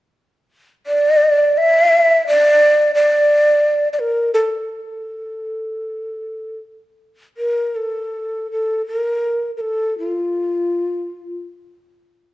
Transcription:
0.87 1.59 D5 loud
1.58 2.26 E5 loud
2.27 2.91 D5 loud
2.95 3.88 D5 loud
3.93 4.01 D5 medium
4.00 4.33 A#4 medium
4.34 6.56 A4 medium
7.37 7.77 A#4 medium
7.76 8.51 A4 medium
8.52 8.86 A4 medium
8.87 9.51 A#4 medium
9.57 9.98 A4 medium
9.57 9.62 A#4 medium
9.99 11.39 F4 medium

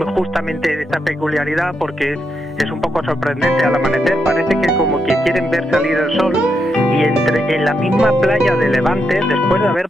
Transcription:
0.00 2.96 B4 medium
0.05 3.36 G2 medium
0.47 1.30 B3 soft
0.89 4.03 D3 soft
1.31 3.36 B3 soft
1.73 3.36 D4 soft
2.16 3.36 F#4 soft
2.58 3.00 A2 soft
3.01 3.41 B2 soft
3.42 4.04 C3 medium
3.42 6.84 E4 medium
3.42 3.84 C5 medium
3.63 4.46 B3 medium
3.83 4.25 D4 medium
3.83 5.10 G4 medium
3.83 4.25 D5 medium
4.04 5.70 E3 medium
4.04 4.87 E4 medium
4.25 4.68 D4 soft
4.25 4.68 E5 medium
4.46 5.08 G2 medium
4.46 5.29 B3 medium
4.68 5.50 D4 medium
4.68 5.10 F#5 medium
4.89 5.71 E4 medium
5.09 5.71 C3 medium
5.09 5.72 E5 medium
5.30 6.12 B3 soft
5.51 5.92 D4 medium
5.71 6.69 E3 medium
5.71 6.54 E4 medium
5.71 6.21 D5 medium
5.90 6.33 D4 medium
5.90 7.11 E4 soft
6.13 6.70 G2 medium
6.13 6.70 B3 soft
6.21 6.34 C5 medium
6.34 6.70 D4 medium
6.34 7.16 B4 medium
6.56 6.75 E4 medium
6.74 7.37 B2 medium
6.74 7.36 D3 medium
6.74 6.95 G3 medium
6.74 7.16 B3 medium
6.74 7.37 F4 medium
6.74 9.30 G4 medium
6.96 7.78 G3 soft
7.16 7.57 B3 medium
7.16 7.88 D5 medium
7.37 9.00 D3 soft
7.37 8.18 F4 medium
7.58 7.99 B3 medium
7.78 8.38 B2 medium
7.78 8.60 G3 medium
7.92 7.98 B4 medium
7.99 8.40 C5 medium
8.19 9.01 F4 medium
8.40 9.02 B2 medium
8.40 9.19 B4 medium
8.61 9.42 G3 soft
8.82 9.22 B3 medium
9.01 9.76 D3 medium
9.01 9.76 F4 soft
9.22 9.76 B3 medium
9.22 9.76 B4 loud
9.42 9.62 B2 medium
9.42 9.76 G3 medium
9.63 9.76 B2 medium

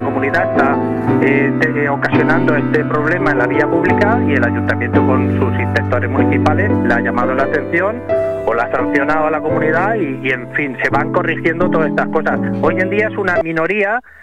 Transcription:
0.00 0.55 A2 medium
0.00 0.56 B3 medium
0.00 0.56 C4 medium
0.00 0.57 E4 medium
0.00 1.10 F4 medium
0.00 0.24 F#4 medium
0.00 0.57 G4 medium
0.39 0.71 E5 medium
0.55 0.93 A2 medium
0.55 0.93 B3 medium
0.55 0.93 C4 medium
0.55 0.93 E4 medium
0.55 0.94 G4 medium
0.73 1.06 A5 medium
1.07 1.82 C3 medium
1.07 1.82 B3 medium
1.07 1.83 D4 medium
1.07 1.83 E4 medium
1.07 1.83 G4 medium
2.12 3.00 C3 medium
2.12 3.00 B3 medium
2.12 3.00 D4 medium
2.12 3.01 E4 medium
2.12 3.01 G4 loud
3.20 3.36 D4 medium
3.20 3.36 G4 medium
3.37 3.54 F#4 medium
3.37 3.53 B4 medium
3.54 3.71 E4 medium
3.54 3.70 A4 medium
3.72 3.87 D4 medium
3.72 4.05 G4 medium
3.88 4.63 G2 medium
3.88 4.63 B3 medium
3.88 4.63 D4 medium
3.88 4.64 F#4 medium
3.88 4.64 A4 medium
4.93 5.81 G2 medium
4.93 5.81 B3 medium
4.93 5.81 D4 medium
4.93 5.82 F#4 medium
4.93 5.82 A4 loud
6.16 6.54 G2 medium
6.16 6.54 B3 medium
6.16 6.54 D4 medium
6.16 6.55 F#4 medium
6.16 6.55 B4 medium
6.69 7.16 G3 soft
6.69 7.16 B3 soft
6.69 7.19 D4 medium
6.69 7.17 E4 medium
6.69 7.24 B4 medium
7.22 7.39 E4 soft
7.22 7.38 C5 medium
7.40 8.06 G4 medium
7.40 8.12 D5 medium
8.09 8.77 G4 medium
8.09 8.82 E5 medium
8.79 9.47 D4 medium
8.79 9.52 B4 medium
9.49 9.97 C3 soft
9.49 9.97 A3 soft
9.49 10.53 E4 medium
9.49 10.51 C5 medium
10.90 11.22 C3 soft
10.90 11.23 A3 soft
10.90 11.23 E4 soft
11.60 12.28 E3 soft
11.60 12.28 G#3 soft
11.60 12.28 D4 soft
12.30 13.32 A2 soft
12.30 13.33 G3 soft
12.30 13.33 C#4 soft
12.66 13.33 E4 soft
12.66 13.39 C#5 medium
13.36 13.41 G4 medium
13.36 13.41 E5 loud

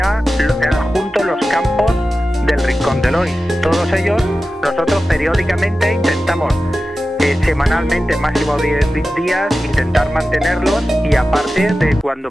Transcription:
0.00 0.45 A#1 loud
0.00 0.23 D4 medium
0.00 closed hi-hat medium
0.26 0.47 C4 medium
0.26 snare loud
0.26 closed hi-hat medium
0.26 shaker soft
0.49 0.70 A#2 medium
0.49 0.70 C4 medium
0.49 kick medium
0.49 closed hi-hat medium
0.71 0.93 A#1 medium
0.71 0.96 D#4 medium
0.71 1.13 F4 medium
0.71 0.94 D#5 medium
0.71 kick medium
0.71 closed hi-hat medium
0.71 shaker soft
0.95 1.02 G#4 loud
0.95 1.06 G#5 medium
0.95 closed hi-hat medium
1.19 1.39 D4 medium
1.19 1.40 F4 medium
1.19 1.40 F5 medium
1.19 closed hi-hat medium
1.42 1.63 C4 medium
1.42 1.89 G#4 loud
1.42 1.85 G#5 medium
1.42 snare loud
1.42 closed hi-hat medium
1.42 shaker soft
1.65 1.86 G#1 medium
1.65 1.85 C4 medium
1.65 kick medium
1.65 closed hi-hat medium
1.88 2.76 A#1 loud
1.88 2.29 F4 medium
1.88 2.77 F4 medium
1.88 2.77 F5 medium
1.88 kick loud
1.88 closed hi-hat medium
1.88 shaker soft
2.11 closed hi-hat soft
2.34 2.55 D4 medium
2.34 closed hi-hat medium
2.57 2.78 C4 medium
2.57 snare medium
2.57 shaker soft
2.69 snare soft
2.80 3.02 A#2 medium
2.80 3.01 C4 medium
2.80 snare medium
2.92 floor tom medium
3.03 4.15 F2 loud
3.03 3.24 D#4 medium
3.03 kick loud
3.03 crash medium
3.03 shaker medium
3.27 3.47 F4 medium
3.27 snare soft
3.27 closed hi-hat medium
3.50 3.70 C4 medium
3.50 3.71 G#4 loud
3.50 closed hi-hat medium
3.72 4.14 D#4 medium
3.72 3.94 F4 medium
3.72 snare loud
3.72 closed hi-hat medium
3.95 4.17 F4 medium
3.95 closed hi-hat medium
3.95 shaker medium
4.18 4.40 F2 loud
4.18 4.39 D#4 medium
4.18 4.84 G4 medium
4.18 kick loud
4.18 closed hi-hat medium
4.18 shaker medium
4.42 4.63 F4 medium
4.42 closed hi-hat medium
4.65 4.86 C4 medium
4.65 closed hi-hat medium
4.87 5.10 F2 medium
4.87 5.30 D#4 medium
4.87 4.94 G#4 medium
4.87 snare loud
4.87 closed hi-hat medium
5.12 5.33 C2 medium
5.12 kick medium
5.12 closed hi-hat medium
5.12 shaker medium
5.34 6.46 F2 loud
5.34 5.55 D#4 medium
5.34 5.82 G#4 medium
5.34 kick loud
5.34 closed hi-hat medium
5.34 shaker medium
5.58 5.78 F4 medium
5.58 closed hi-hat medium
5.81 6.02 C4 medium
5.81 6.04 A#4 medium
5.81 snare soft
5.81 closed hi-hat medium
5.81 shaker medium
6.04 6.45 D#4 medium
6.04 6.26 C5 medium
6.04 snare loud
6.04 closed hi-hat medium
6.27 6.75 C5 medium
6.27 closed hi-hat medium
6.27 shaker medium
6.50 6.71 F2 loud
6.50 6.71 D#4 medium
6.50 kick medium
6.50 closed hi-hat medium
6.50 shaker medium
6.73 6.94 F4 medium
6.73 7.17 G#4 medium
6.73 closed hi-hat medium
6.96 7.17 C4 medium
6.96 closed hi-hat medium
6.96 shaker medium
7.19 7.40 F2 medium
7.19 7.61 D#4 medium
7.19 snare loud
7.19 closed hi-hat medium
7.43 7.64 C2 medium
7.43 kick medium
7.43 closed hi-hat medium
7.43 shaker medium
7.66 8.77 A#1 loud
7.66 7.86 D#4 medium
7.66 8.09 A#4 medium
7.66 kick loud
7.66 closed hi-hat medium
7.66 shaker medium
7.89 8.10 F4 medium
7.89 closed hi-hat medium
8.12 8.33 D4 medium
8.12 8.18 C5 medium
8.12 closed hi-hat medium
8.12 shaker medium
8.35 8.76 D#4 medium
8.35 8.42 G#4 medium
8.35 snare loud
8.35 closed hi-hat medium
8.58 9.04 A#4 medium
8.58 closed hi-hat medium
8.58 shaker medium
8.81 9.02 A#1 loud
8.81 9.02 D#4 medium
8.81 kick loud
8.81 closed hi-hat medium
8.81 shaker medium
9.04 9.25 F4 medium
9.04 9.47 C5 medium
9.04 closed hi-hat medium
9.28 9.48 D4 medium
9.28 snare soft
9.28 closed hi-hat medium
9.51 9.72 A#1 loud
9.51 9.92 D#4 medium
9.51 snare loud
9.51 closed hi-hat medium
9.73 9.95 F2 medium
9.73 kick medium
9.73 closed hi-hat medium
9.73 shaker soft
9.95 11.08 A#1 loud
9.95 10.17 D#4 medium
9.95 10.41 D#5 loud
9.95 kick loud
9.95 closed hi-hat medium
9.95 shaker soft
10.20 10.40 F4 medium
10.20 closed hi-hat medium
10.41 10.63 D4 medium
10.41 10.63 F5 loud
10.41 snare soft
10.41 closed hi-hat medium
10.41 shaker medium
10.66 11.07 D#4 medium
10.66 10.72 D5 medium
10.66 snare loud
10.66 closed hi-hat medium
10.89 11.37 D#5 loud
10.89 closed hi-hat medium
10.89 shaker medium
11.12 11.33 A#1 loud
11.12 11.32 D#4 medium
11.12 kick loud
11.12 closed hi-hat medium
11.12 shaker medium
11.35 11.55 F4 medium
11.35 11.78 G#4 medium
11.35 snare medium
11.46 snare medium
11.58 11.78 D4 medium
11.58 high tom medium
11.58 shaker medium
11.69 high tom medium
11.80 12.01 A#1 loud
11.80 12.01 D#4 medium
11.80 mid tom medium
11.92 mid tom medium

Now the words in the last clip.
lo- eh, junto a los campos del Rincón de Lois. Todos ellos, nosotros periódicamente intentamos eh, semanalmente, máximo 10 días, intentar mantenerlos y aparte de cuando